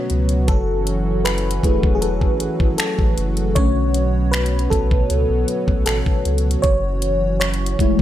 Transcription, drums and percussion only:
0.10 closed hi-hat
0.29 closed hi-hat
0.48 kick, closed hi-hat
0.87 closed hi-hat
1.25 finger snap, closed hi-hat
1.38 closed hi-hat
1.51 closed hi-hat
1.63 kick, closed hi-hat
1.83 kick
2.02 closed hi-hat
2.21 kick
2.40 closed hi-hat
2.60 kick
2.78 finger snap, closed hi-hat
2.99 kick
3.18 closed hi-hat
3.37 closed hi-hat
3.56 kick, closed hi-hat
3.94 closed hi-hat
4.33 finger snap, closed hi-hat
4.46 closed hi-hat
4.59 closed hi-hat
4.71 kick, closed hi-hat
4.91 kick
5.10 closed hi-hat
5.48 closed hi-hat
5.68 kick
5.86 finger snap, closed hi-hat
6.06 kick
6.25 closed hi-hat
6.38 closed hi-hat
6.51 closed hi-hat
6.64 kick, closed hi-hat
7.02 closed hi-hat
7.41 finger snap, closed hi-hat
7.54 closed hi-hat
7.66 closed hi-hat
7.79 kick, closed hi-hat

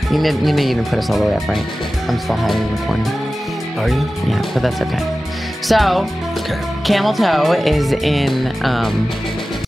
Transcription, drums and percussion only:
0.02 kick, closed hi-hat
0.30 closed hi-hat
0.57 snare, closed hi-hat
0.85 closed hi-hat
1.12 closed hi-hat
1.40 closed hi-hat
1.53 snare
1.68 snare
1.80 snare
1.94 kick, closed hi-hat, crash
2.22 closed hi-hat
2.49 snare, closed hi-hat
2.76 closed hi-hat
3.05 closed hi-hat
3.32 closed hi-hat
3.60 closed hi-hat
3.87 kick, closed hi-hat
4.16 closed hi-hat
4.43 snare, closed hi-hat
4.71 snare, closed hi-hat
4.99 closed hi-hat
5.25 closed hi-hat
5.53 closed hi-hat
5.79 kick, closed hi-hat
6.08 closed hi-hat
6.36 snare, closed hi-hat
6.62 closed hi-hat
6.90 snare, closed hi-hat
7.17 closed hi-hat
7.45 closed hi-hat
7.72 kick, closed hi-hat
8.00 closed hi-hat
8.27 snare, closed hi-hat
8.54 closed hi-hat
8.82 snare
9.10 snare
9.24 snare
9.37 snare
9.51 snare

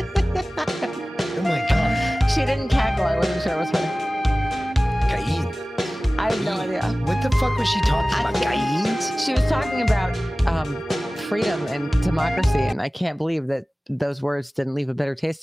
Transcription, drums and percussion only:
0.16 kick, closed hi-hat
0.42 closed hi-hat
0.67 snare, closed hi-hat
0.93 closed hi-hat
1.19 snare, closed hi-hat
1.45 closed hi-hat
1.69 kick, closed hi-hat
1.95 closed hi-hat
2.21 kick, closed hi-hat
2.46 closed hi-hat
2.72 kick, snare, closed hi-hat
2.97 closed hi-hat
3.23 snare, closed hi-hat
3.48 closed hi-hat
3.74 snare, closed hi-hat
4.00 closed hi-hat
4.25 kick, closed hi-hat
4.51 snare, closed hi-hat
4.76 kick, closed hi-hat
5.02 kick, closed hi-hat
5.27 closed hi-hat
5.53 closed hi-hat
5.78 snare, closed hi-hat
6.04 kick, closed hi-hat
6.30 snare, closed hi-hat
6.56 closed hi-hat
6.81 closed hi-hat
7.07 closed hi-hat
7.32 kick, closed hi-hat, shaker
7.58 closed hi-hat, shaker
7.83 kick, closed hi-hat
8.09 snare, closed hi-hat
8.34 snare, closed hi-hat, shaker
8.60 closed hi-hat
8.85 snare, closed hi-hat
9.11 closed hi-hat, shaker
9.36 kick, snare, closed hi-hat
9.62 closed hi-hat
9.87 kick, closed hi-hat, shaker
10.13 snare, closed hi-hat, shaker
10.39 kick, closed hi-hat
10.64 closed hi-hat
10.90 snare, closed hi-hat, shaker
11.16 closed hi-hat
11.42 snare, closed hi-hat
11.67 closed hi-hat, shaker
11.93 kick, closed hi-hat
12.18 closed hi-hat
12.43 kick, closed hi-hat, shaker
12.69 closed hi-hat, shaker

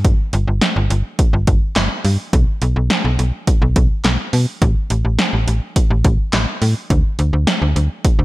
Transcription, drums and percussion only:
0.05 kick, closed hi-hat
0.33 closed hi-hat
0.61 snare, closed hi-hat
0.90 closed hi-hat
1.19 kick, closed hi-hat
1.47 kick, closed hi-hat
1.76 snare, clap, closed hi-hat
2.05 open hi-hat
2.33 kick, closed hi-hat
2.62 closed hi-hat
2.90 snare, closed hi-hat
3.19 closed hi-hat
3.47 kick, closed hi-hat
3.76 kick, closed hi-hat
4.04 snare, clap, closed hi-hat
4.33 open hi-hat
4.62 kick, closed hi-hat
4.90 closed hi-hat
5.19 snare, closed hi-hat
5.48 closed hi-hat
5.76 kick, closed hi-hat
6.04 kick, closed hi-hat
6.33 snare, clap, closed hi-hat
6.62 open hi-hat
6.90 kick, closed hi-hat
7.19 closed hi-hat
7.47 snare, closed hi-hat
7.76 closed hi-hat
8.05 kick, closed hi-hat

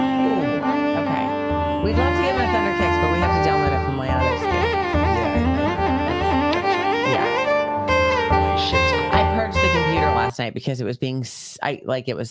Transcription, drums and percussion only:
0.19 tabla tin
0.63 tabla na
1.06 tabla na
1.50 tabla na, tabla ge
1.72 tabla te
1.83 tabla ge
1.94 tabla tin, tabla ge
2.16 tabla na
2.37 tabla na, tabla ge
2.59 tabla te
2.80 tabla na, tabla ge
3.02 tabla ge
3.22 tabla na, tabla ge
3.66 tabla tin, tabla ge
4.09 tabla na, tabla ge
4.51 tabla na, tabla ge
4.94 tabla na, tabla ge
5.36 tabla tin, tabla ge
5.57 tabla na
5.68 tabla ke
5.78 tabla na, tabla ge
6.00 tabla ge
6.21 tabla na, tabla ge
6.63 tabla na
7.05 tabla tin
7.26 tabla na
7.48 tabla na
7.68 tabla na
7.89 tabla tin, tabla ge
8.10 tabla na
8.30 tabla na, tabla ge
8.72 tabla tin, tabla ge
8.93 tabla na
9.14 tabla na, tabla ge
9.55 tabla tin, tabla ge
9.76 tabla na
9.97 tabla na, tabla ge

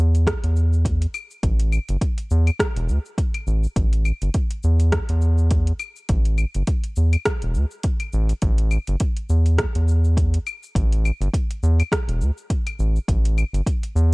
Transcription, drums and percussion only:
0.15 closed hi-hat, cabasa
0.27 kick, cross-stick, closed hi-hat, cabasa
0.44 closed hi-hat
0.56 cabasa
0.73 cabasa
0.85 kick, closed hi-hat, cabasa
1.02 closed hi-hat
1.14 cabasa, claves
1.31 cabasa
1.43 kick, closed hi-hat, cabasa
1.60 closed hi-hat
1.72 cabasa, claves
1.89 closed hi-hat, cabasa
2.01 kick, closed hi-hat, cabasa
2.18 closed hi-hat
2.31 cabasa
2.47 closed hi-hat, cabasa, claves
2.60 kick, cross-stick, closed hi-hat, cabasa
2.76 closed hi-hat
2.89 cabasa
3.05 cabasa
3.18 kick, closed hi-hat, cabasa
3.34 closed hi-hat, claves
3.47 cabasa
3.63 cabasa
3.76 kick, closed hi-hat, cabasa
3.93 closed hi-hat
4.05 cabasa, claves
4.22 closed hi-hat, cabasa
4.34 kick, closed hi-hat, cabasa
4.51 closed hi-hat
4.63 cabasa
4.80 closed hi-hat, cabasa
4.92 kick, cross-stick, closed hi-hat, cabasa
5.09 closed hi-hat
5.21 cabasa
5.38 cabasa
5.51 kick, closed hi-hat, cabasa
5.67 closed hi-hat
5.79 cabasa, claves
5.96 cabasa
6.09 kick, closed hi-hat, cabasa
6.25 closed hi-hat
6.38 cabasa, claves
6.54 closed hi-hat, cabasa
6.67 kick, closed hi-hat, cabasa
6.84 closed hi-hat
6.96 cabasa
7.13 closed hi-hat, cabasa, claves
7.25 kick, cross-stick, closed hi-hat, cabasa
7.42 closed hi-hat
7.54 cabasa
7.71 cabasa
7.83 kick, closed hi-hat, cabasa
8.00 closed hi-hat, claves
8.13 cabasa
8.29 closed hi-hat, cabasa
8.42 kick, closed hi-hat, cabasa
8.58 closed hi-hat
8.71 cabasa, claves
8.87 closed hi-hat, cabasa
9.00 kick, closed hi-hat, cabasa
9.17 closed hi-hat
9.29 cabasa
9.46 closed hi-hat, cabasa
9.59 kick, cross-stick, closed hi-hat, cabasa
9.75 closed hi-hat
9.88 cabasa
10.04 cabasa
10.17 kick, closed hi-hat, cabasa
10.34 closed hi-hat
10.47 cabasa, claves
10.63 cabasa
10.75 kick, closed hi-hat, cabasa
10.92 closed hi-hat
11.05 cabasa, claves
11.22 closed hi-hat, cabasa
11.34 kick, closed hi-hat, cabasa
11.51 closed hi-hat
11.63 cabasa
11.80 closed hi-hat, cabasa, claves
11.92 kick, cross-stick, closed hi-hat, cabasa
12.09 closed hi-hat
12.21 cabasa
12.38 cabasa
12.50 kick, closed hi-hat, cabasa
12.67 closed hi-hat, claves
12.79 cabasa
12.96 cabasa
13.08 kick, closed hi-hat, cabasa
13.25 closed hi-hat
13.38 cabasa, claves
13.54 closed hi-hat, cabasa
13.67 kick, closed hi-hat, cabasa
13.83 closed hi-hat
13.96 cabasa

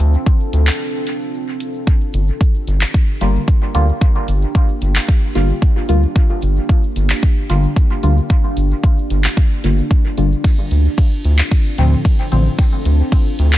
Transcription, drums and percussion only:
0.00 closed hi-hat
0.14 shaker
0.26 kick, shaker
0.40 shaker
0.53 closed hi-hat, shaker
0.67 clap, shaker
0.80 shaker
0.94 shaker
1.07 closed hi-hat, shaker
1.20 shaker
1.34 shaker
1.48 shaker
1.60 closed hi-hat, shaker
1.74 shaker
1.87 kick, shaker
2.01 shaker
2.13 closed hi-hat, shaker
2.27 shaker
2.41 kick, shaker
2.55 shaker
2.67 closed hi-hat, shaker
2.81 clap, shaker
2.94 kick, shaker
3.07 shaker
3.21 closed hi-hat, shaker
3.35 shaker
3.48 kick, shaker
3.62 shaker
3.74 closed hi-hat, shaker
3.89 shaker
4.01 kick, shaker
4.15 shaker
4.28 closed hi-hat, shaker
4.42 shaker
4.55 kick, shaker
4.69 shaker
4.81 closed hi-hat, shaker
4.96 clap, shaker
5.09 kick, shaker
5.22 shaker
5.35 closed hi-hat, shaker
5.50 shaker
5.62 kick, shaker
5.76 shaker
5.88 closed hi-hat, shaker
6.03 shaker
6.16 kick, shaker
6.29 shaker
6.42 closed hi-hat, shaker
6.56 shaker
6.69 kick, shaker
6.83 shaker
6.96 closed hi-hat, shaker
7.10 clap, shaker
7.23 kick, shaker
7.36 shaker
7.50 closed hi-hat, shaker
7.63 shaker
7.76 kick, shaker
7.91 shaker
8.03 closed hi-hat, shaker
8.18 shaker
8.29 kick, shaker
8.44 shaker
8.57 closed hi-hat, shaker
8.71 shaker
8.84 kick, shaker
8.98 shaker
9.10 closed hi-hat, shaker
9.24 clap, shaker
9.37 kick, shaker
9.51 shaker
9.64 closed hi-hat, shaker
9.78 shaker
9.91 kick, shaker
10.05 shaker
10.18 closed hi-hat, shaker
10.32 shaker
10.44 kick, ride, shaker
10.57 shaker
10.71 closed hi-hat, shaker
10.84 shaker
10.98 kick, ride, shaker
11.11 shaker
11.24 closed hi-hat, shaker
11.38 clap, shaker
11.51 kick, ride, shaker
11.65 shaker
11.78 closed hi-hat, shaker
11.92 shaker
12.05 kick, ride, shaker
12.19 shaker
12.31 closed hi-hat, shaker
12.44 shaker
12.58 kick, ride, shaker
12.72 shaker
12.85 closed hi-hat, shaker
12.99 shaker
13.12 kick, ride, shaker
13.26 shaker
13.39 closed hi-hat, shaker
13.52 clap, shaker

